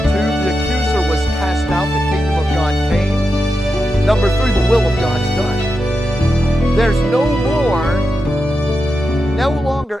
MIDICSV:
0, 0, Header, 1, 5, 480
1, 0, Start_track
1, 0, Key_signature, 2, "major"
1, 0, Tempo, 821918
1, 22, Time_signature, 4, 2, 24, 8
1, 5748, End_track
2, 0, Start_track
2, 0, Title_t, "Violin section"
2, 0, Program_c, 0, 48
2, 36, Note_on_c, 0, 90, 102
2, 38, Note_on_c, 0, 78, 123
2, 966, Note_off_c, 0, 78, 0
2, 966, Note_off_c, 0, 90, 0
2, 992, Note_on_c, 0, 69, 91
2, 993, Note_on_c, 0, 81, 122
2, 1227, Note_off_c, 0, 69, 0
2, 1227, Note_off_c, 0, 81, 0
2, 1233, Note_on_c, 0, 67, 90
2, 1235, Note_on_c, 0, 79, 117
2, 1465, Note_on_c, 0, 90, 92
2, 1467, Note_off_c, 0, 67, 0
2, 1467, Note_on_c, 0, 78, 108
2, 1468, Note_off_c, 0, 79, 0
2, 1703, Note_off_c, 0, 90, 0
2, 1704, Note_off_c, 0, 78, 0
2, 1707, Note_on_c, 0, 74, 115
2, 1708, Note_on_c, 0, 86, 88
2, 2401, Note_off_c, 0, 74, 0
2, 2401, Note_off_c, 0, 86, 0
2, 2432, Note_on_c, 0, 88, 92
2, 2434, Note_on_c, 0, 76, 118
2, 2906, Note_on_c, 0, 90, 96
2, 2907, Note_off_c, 0, 88, 0
2, 2908, Note_off_c, 0, 76, 0
2, 2912, Note_on_c, 0, 78, 113
2, 3264, Note_off_c, 0, 90, 0
2, 3267, Note_off_c, 0, 78, 0
2, 3275, Note_on_c, 0, 88, 82
2, 3276, Note_on_c, 0, 76, 94
2, 3388, Note_off_c, 0, 88, 0
2, 3389, Note_off_c, 0, 76, 0
2, 3395, Note_on_c, 0, 86, 85
2, 3398, Note_on_c, 0, 74, 102
2, 3845, Note_off_c, 0, 86, 0
2, 3846, Note_off_c, 0, 74, 0
2, 3870, Note_on_c, 0, 85, 84
2, 3873, Note_on_c, 0, 73, 97
2, 4106, Note_off_c, 0, 85, 0
2, 4107, Note_off_c, 0, 73, 0
2, 4111, Note_on_c, 0, 83, 84
2, 4116, Note_on_c, 0, 71, 107
2, 4585, Note_on_c, 0, 85, 68
2, 4586, Note_off_c, 0, 83, 0
2, 4588, Note_on_c, 0, 73, 91
2, 4589, Note_off_c, 0, 71, 0
2, 4823, Note_off_c, 0, 85, 0
2, 4825, Note_off_c, 0, 73, 0
2, 4831, Note_on_c, 0, 86, 76
2, 4832, Note_on_c, 0, 74, 93
2, 5523, Note_off_c, 0, 74, 0
2, 5523, Note_off_c, 0, 86, 0
2, 5748, End_track
3, 0, Start_track
3, 0, Title_t, "Analog synth pad"
3, 0, Program_c, 1, 89
3, 0, Note_on_c, 1, 57, 63
3, 0, Note_on_c, 1, 62, 73
3, 0, Note_on_c, 1, 69, 82
3, 0, Note_on_c, 1, 73, 74
3, 1679, Note_off_c, 1, 57, 0
3, 1679, Note_off_c, 1, 62, 0
3, 1679, Note_off_c, 1, 73, 0
3, 1702, Note_on_c, 1, 55, 73
3, 1704, Note_on_c, 1, 59, 81
3, 1706, Note_on_c, 1, 47, 86
3, 3602, Note_off_c, 1, 69, 0
3, 3603, Note_off_c, 1, 59, 0
3, 3633, Note_on_c, 1, 59, 70
3, 3633, Note_on_c, 1, 64, 89
3, 4798, Note_off_c, 1, 55, 0
3, 4815, Note_off_c, 1, 59, 0
3, 4815, Note_off_c, 1, 64, 0
3, 4816, Note_on_c, 1, 66, 80
3, 4817, Note_on_c, 1, 57, 75
3, 5748, Note_off_c, 1, 47, 0
3, 5748, Note_off_c, 1, 57, 0
3, 5748, Note_off_c, 1, 66, 0
3, 5748, End_track
4, 0, Start_track
4, 0, Title_t, "Upright piano"
4, 0, Program_c, 2, 0
4, 0, Control_c, 2, 64, 127
4, 0, Note_on_c, 2, 50, 54
4, 0, Note_on_c, 2, 57, 54
4, 26, Note_on_c, 2, 62, 83
4, 257, Note_off_c, 2, 57, 0
4, 266, Note_on_c, 2, 57, 52
4, 479, Note_off_c, 2, 50, 0
4, 502, Note_on_c, 2, 69, 59
4, 735, Note_off_c, 2, 57, 0
4, 744, Note_on_c, 2, 57, 62
4, 984, Note_on_c, 2, 50, 62
4, 1219, Note_off_c, 2, 57, 0
4, 1228, Note_on_c, 2, 57, 59
4, 1439, Note_off_c, 2, 69, 0
4, 1454, Note_off_c, 2, 50, 0
4, 1463, Note_on_c, 2, 50, 62
4, 1680, Note_off_c, 2, 62, 0
4, 1690, Note_off_c, 2, 57, 0
4, 1695, Note_off_c, 2, 50, 0
4, 1702, Note_on_c, 2, 55, 72
4, 1709, Control_c, 2, 64, 0
4, 1802, Control_c, 2, 64, 127
4, 1942, Note_on_c, 2, 62, 63
4, 2182, Note_on_c, 2, 66, 56
4, 2424, Note_on_c, 2, 71, 64
4, 2654, Note_off_c, 2, 66, 0
4, 2663, Note_on_c, 2, 66, 60
4, 2879, Note_off_c, 2, 62, 0
4, 2895, Note_off_c, 2, 71, 0
4, 2904, Note_on_c, 2, 71, 58
4, 3133, Note_off_c, 2, 66, 0
4, 3142, Note_on_c, 2, 66, 58
4, 3375, Note_off_c, 2, 71, 0
4, 3383, Note_on_c, 2, 71, 56
4, 3598, Note_off_c, 2, 55, 0
4, 3607, Note_off_c, 2, 66, 0
4, 3615, Note_off_c, 2, 71, 0
4, 3616, Note_on_c, 2, 52, 71
4, 3628, Control_c, 2, 64, 0
4, 3731, Control_c, 2, 64, 127
4, 3862, Note_on_c, 2, 59, 69
4, 4103, Note_on_c, 2, 62, 54
4, 4346, Note_on_c, 2, 67, 62
4, 4576, Note_off_c, 2, 62, 0
4, 4584, Note_on_c, 2, 62, 59
4, 4795, Note_off_c, 2, 52, 0
4, 4798, Note_off_c, 2, 59, 0
4, 4809, Note_off_c, 2, 67, 0
4, 4816, Note_off_c, 2, 62, 0
4, 4826, Note_on_c, 2, 50, 69
4, 4829, Control_c, 2, 64, 0
4, 4938, Control_c, 2, 64, 127
4, 5070, Note_on_c, 2, 57, 62
4, 5306, Note_on_c, 2, 49, 55
4, 5541, Note_on_c, 2, 66, 52
4, 5748, Note_off_c, 2, 49, 0
4, 5748, Note_off_c, 2, 50, 0
4, 5748, Note_off_c, 2, 57, 0
4, 5748, Note_off_c, 2, 66, 0
4, 5748, End_track
5, 0, Start_track
5, 0, Title_t, "Upright bass"
5, 0, Program_c, 3, 32
5, 26, Note_on_c, 3, 38, 117
5, 360, Note_off_c, 3, 38, 0
5, 382, Note_on_c, 3, 37, 81
5, 718, Note_off_c, 3, 37, 0
5, 741, Note_on_c, 3, 38, 103
5, 964, Note_off_c, 3, 38, 0
5, 983, Note_on_c, 3, 38, 104
5, 1679, Note_off_c, 3, 38, 0
5, 1701, Note_on_c, 3, 31, 105
5, 2278, Note_off_c, 3, 31, 0
5, 2301, Note_on_c, 3, 31, 98
5, 2638, Note_off_c, 3, 31, 0
5, 2662, Note_on_c, 3, 35, 99
5, 2885, Note_off_c, 3, 35, 0
5, 2904, Note_on_c, 3, 31, 99
5, 3599, Note_off_c, 3, 31, 0
5, 3625, Note_on_c, 3, 28, 102
5, 4080, Note_off_c, 3, 28, 0
5, 4225, Note_on_c, 3, 33, 98
5, 4560, Note_off_c, 3, 33, 0
5, 4583, Note_on_c, 3, 31, 95
5, 4805, Note_off_c, 3, 31, 0
5, 4819, Note_on_c, 3, 38, 102
5, 5748, Note_off_c, 3, 38, 0
5, 5748, End_track
0, 0, End_of_file